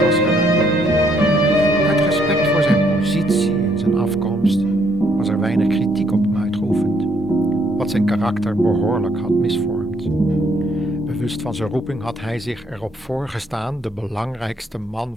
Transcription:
0.00 0.84 G#2 soft
0.00 0.26 D#3 soft
0.00 0.91 F3 soft
0.00 0.88 G#3 medium
0.00 0.15 D#4 soft
0.00 0.45 F4 soft
0.00 0.88 F4 medium
0.00 0.27 C5 soft
0.00 0.88 C5 medium
0.26 0.59 F3 soft
0.26 0.76 C5 soft
0.26 0.56 D#5 soft
0.58 0.88 D#3 soft
0.58 0.88 D#4 soft
0.58 0.89 C5 soft
0.88 2.65 D#2 soft
0.88 2.69 D#3 soft
0.88 1.21 D#3 soft
0.88 2.70 G3 medium
0.88 2.70 D5 medium
0.88 1.17 D#5 soft
1.19 1.52 D3 soft
1.19 1.68 G3 soft
1.19 1.50 D5 soft
1.49 1.81 D#3 soft
1.49 1.97 D4 soft
1.49 1.79 D#5 soft
1.79 2.09 D3 soft
1.79 2.27 G4 soft
1.79 2.09 D5 soft
2.09 2.42 D#3 soft
2.09 2.58 A#4 soft
2.09 2.37 D#5 soft
2.39 2.70 D3 soft
2.39 2.69 D4 soft
2.39 2.69 D5 soft
2.70 3.26 G2 soft
3.28 3.81 G3 soft
3.28 3.81 A#3 soft
3.28 3.82 F4 soft
3.86 4.39 G3 soft
3.86 4.39 A#3 soft
3.86 4.39 F4 soft
4.43 4.98 G2 soft
5.01 5.52 G3 soft
5.01 5.52 C4 soft
5.01 5.53 D#4 soft
5.56 6.08 G3 soft
5.56 6.08 C4 soft
5.56 6.08 D#4 soft
6.12 6.68 G#2 soft
6.69 7.25 F3 soft
6.69 7.25 C4 soft
6.69 7.25 D#4 soft
7.29 7.88 F3 soft
7.29 7.88 C4 soft
7.29 7.89 D#4 soft
7.93 8.55 G#2 soft
8.58 9.23 F3 soft
8.58 9.24 C4 soft
8.58 9.24 F4 soft
9.28 10.01 F3 soft
9.28 10.01 C4 soft
9.28 10.02 F4 soft
10.05 13.50 D#2 soft
10.12 13.57 D#3 soft
10.19 13.64 G3 soft
10.27 13.71 A#3 soft
10.33 13.78 D4 soft
10.40 13.85 A#4 soft

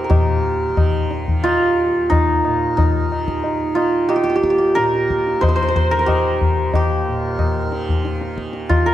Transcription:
0.00 1.86 D#2 soft
0.00 0.09 A#2 medium
0.00 0.69 D#3 medium
0.00 0.44 F4 medium
0.00 1.39 C5 medium
0.04 2.87 A#4 soft
0.09 2.46 A#2 medium
0.09 3.25 G4 medium
0.09 tabla tin loud
0.09 tabla ge medium
0.69 1.28 D#3 medium
0.77 tabla na medium
0.77 tabla ge medium
1.11 tabla te medium
1.28 3.04 D#3 medium
1.28 tabla ge soft
1.44 3.75 F4 medium
1.44 tabla na medium
1.86 4.22 D#2 medium
2.10 2.77 D#4 medium
2.10 tabla tin medium
2.10 tabla ge medium
2.45 4.77 A#2 medium
2.45 tabla na medium
2.77 6.38 D#4 medium
2.77 tabla tin medium
2.77 tabla ge medium
3.05 3.63 D#3 medium
3.12 tabla na medium
3.28 tabla ke medium
3.44 tabla tin medium
3.63 5.37 D#3 medium
3.75 7.11 F4 medium
3.75 tabla na medium
4.09 4.15 G4 medium
4.09 tabla na medium
4.16 4.23 G4 medium
4.23 6.52 D#2 medium
4.23 4.29 G4 medium
4.30 4.35 G4 medium
4.36 4.43 G4 medium
4.43 4.50 G4 soft
4.43 tabla ke medium
4.50 4.58 G4 medium
4.58 6.06 G4 medium
4.75 7.08 A#2 medium
4.75 5.91 A#4 medium
4.75 tabla te medium
4.94 tabla te medium
5.10 tabla ke medium
5.27 tabla te medium
5.37 5.93 D#3 soft
5.41 5.48 C5 medium
5.41 tabla na medium
5.41 tabla ge medium
5.48 5.55 C5 medium
5.56 5.62 C5 medium
5.63 5.68 C5 medium
5.68 5.76 C5 medium
5.76 8.41 C5 medium
5.76 tabla ge soft
5.91 7.65 D#3 medium
5.91 5.99 A#4 medium
5.99 8.82 A#4 medium
6.06 6.75 G4 medium
6.06 tabla na medium
6.06 tabla ge medium
6.41 tabla ge medium
6.52 8.82 D#2 medium
6.74 8.94 G4 medium
6.74 tabla tin loud
6.74 tabla ge medium
7.08 8.94 A#2 medium
7.39 tabla na medium
7.39 tabla ge medium
7.65 8.24 D#3 medium
7.72 tabla te medium
7.89 tabla ge medium
8.05 tabla te medium
8.21 8.94 D#3 medium
8.21 tabla te medium
8.38 tabla ke medium
8.53 tabla te medium
8.69 8.94 F4 medium
8.69 tabla tin medium
8.69 tabla ge medium
8.82 8.94 D#2 medium
8.82 8.94 A#4 medium

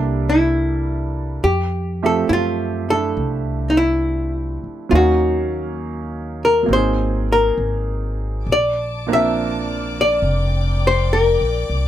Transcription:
0.00 1.38 C2 medium
0.00 1.41 G3 soft
0.00 1.42 A#3 soft
0.00 1.42 D4 soft
0.00 1.42 E4 soft
0.00 0.29 G4 medium
0.00 1.42 A4 soft
0.29 1.43 E4 medium
1.44 2.26 F2 medium
1.44 2.04 G4 medium
2.02 4.92 F3 soft
2.02 2.87 A3 soft
2.02 4.92 C4 soft
2.02 4.92 G4 soft
2.02 2.28 A4 medium
2.02 4.92 E5 soft
2.29 3.12 F#2 medium
2.29 2.31 E4 medium
2.29 2.92 F4 medium
2.88 4.92 A3 soft
2.88 4.93 D4 soft
2.88 4.94 E4 soft
2.88 3.70 A4 medium
3.17 4.60 C2 medium
3.70 3.78 D#4 soft
3.77 4.90 E4 medium
4.64 muted upright bass stroke soft
4.89 6.65 D#2 medium
4.89 6.61 F#3 soft
4.89 6.65 A#3 soft
4.89 6.68 C#4 soft
4.89 6.69 D#4 soft
4.89 4.93 F4 medium
4.94 6.46 F#4 medium
4.94 6.69 F5 soft
6.45 6.71 A#4 medium
6.63 8.44 F#3 soft
6.63 8.46 A#3 soft
6.68 7.54 G#1 medium
6.68 8.47 C4 soft
6.68 8.48 D#4 soft
6.73 8.50 G#4 soft
6.73 7.28 C5 medium
7.32 8.52 A#4 medium
7.58 8.43 G#1 medium
8.47 10.19 A#1 medium
8.47 11.87 D5 soft
8.47 10.22 A5 soft
8.47 11.87 D6 medium
8.52 9.12 D5 medium
9.07 11.87 F3 soft
9.07 11.87 A#3 soft
9.07 11.87 C4 soft
9.07 11.87 D4 soft
9.07 11.87 A#4 soft
9.13 10.01 E5 medium
10.01 10.87 D5 medium
10.22 11.36 F1 medium
10.22 11.87 G5 soft
10.87 11.14 C5 medium
11.13 11.82 A#4 medium
11.41 11.68 A#1 soft
11.70 11.87 C2 medium

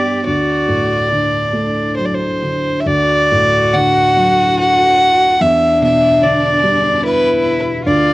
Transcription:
0.00 0.23 G2 medium
0.00 0.29 D3 soft
0.00 0.30 B3 soft
0.00 0.25 D4 soft
0.00 0.23 G4 soft
0.00 0.26 G4 medium
0.00 0.25 D5 medium
0.26 2.82 D2 soft
0.26 1.12 F#4 medium
0.26 1.94 D5 medium
0.68 2.38 A2 soft
1.10 2.41 D3 soft
1.10 2.42 D4 soft
1.53 2.82 A3 soft
1.97 2.84 F#3 soft
1.97 2.07 C5 medium
2.05 2.15 D5 soft
2.14 2.82 C5 medium
2.42 2.85 D3 soft
2.80 2.88 E5 soft
2.86 5.36 D2 medium
2.86 5.42 F#4 medium
2.86 3.75 D5 medium
3.32 4.96 A2 soft
3.73 5.36 D3 soft
3.73 4.58 F#5 medium
4.16 5.36 F#3 soft
4.59 5.42 F#5 loud
5.40 7.81 E2 medium
5.40 7.05 D4 medium
5.40 5.81 E5 medium
5.81 7.41 B2 soft
5.81 6.25 E5 medium
6.22 7.81 D3 medium
6.22 7.04 D5 medium
6.63 7.81 G3 medium
7.03 7.84 E4 medium
7.03 7.61 B4 medium
7.86 8.13 D2 medium
7.86 8.13 F4 loud
7.86 8.13 D5 loud

